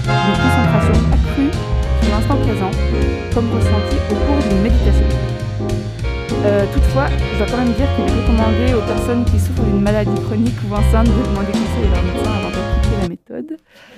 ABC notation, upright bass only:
X:1
M:4/4
L:1/8
Q:"Swing" 1/4=201
K:Fm
V:1 name="Upright bass" clef=bass
C,2 F,,2 C,,2 ^D,,2 | F,,2 B,,,2 C,,2 A,,,2 | B,,,2 D,,2 F,,2 G,,2 | F,,2 =E,,2 _E,,2 D,,2 |
C,,2 B,,,2 A,,,2 =A,,,2 | B,,, z A,,,2 B,,,2 C,,2 | D,,2 E,,2 F,,2 G,, z | F,,2 A,,2 G,,2 F,,2 |
C,, z B,,,2 A,,,2 B,,,2 | C,,2 D,,2 ^D,,2 =E,,2 | F,,2 G,, z A,,2 B,, z |]